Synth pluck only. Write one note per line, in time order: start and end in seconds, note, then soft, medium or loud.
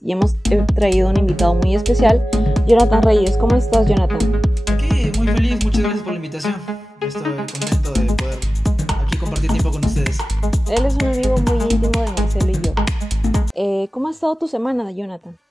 0.22 0.24 G#3 medium
0.58 0.64 G#3 loud
0.82 0.84 G#3 medium
1.16 1.22 G#3 loud
1.39 1.42 G#3 medium
1.76 1.81 G#3 loud
1.99 2.01 G#3 medium
2.33 2.39 G#3 medium
2.56 2.59 G#3 medium
2.93 2.98 G#3 loud
3.16 3.18 G#3 medium
3.50 3.57 G#3 loud
3.73 3.76 G#3 medium
4.10 4.15 G#3 loud
4.33 4.35 G#3 medium
4.67 4.74 G#3 loud
4.91 4.93 G#3 medium
5.27 5.32 G#3 loud
5.51 5.53 G#3 medium
5.84 5.91 G#3 loud
6.08 6.10 G#3 medium
6.44 6.50 G#3 loud
6.68 6.70 G#3 medium
7.02 7.08 G#4 medium
7.15 7.18 G#3 medium
7.25 7.29 D#4 medium
7.38 7.40 G#3 medium
7.62 7.65 G#3 medium
7.72 7.74 G#3 medium
8.08 8.14 G#3 loud
8.32 8.34 G#3 medium
8.66 8.72 G#3 loud
8.89 8.92 G#3 medium
9.26 9.31 G#3 loud
9.49 9.51 G#3 medium
9.83 9.89 G#3 medium
10.06 10.09 G#3 medium
10.43 10.48 G#3 loud
10.66 10.68 G#3 medium
11.00 11.07 G#3 loud
11.23 11.26 G#3 medium
11.60 11.65 G#3 loud
11.83 11.86 G#3 medium
12.17 12.24 G#3 loud
12.41 12.43 G#3 medium
12.77 12.82 G#3 loud
13.01 13.03 G#3 medium
13.34 13.41 G#3 loud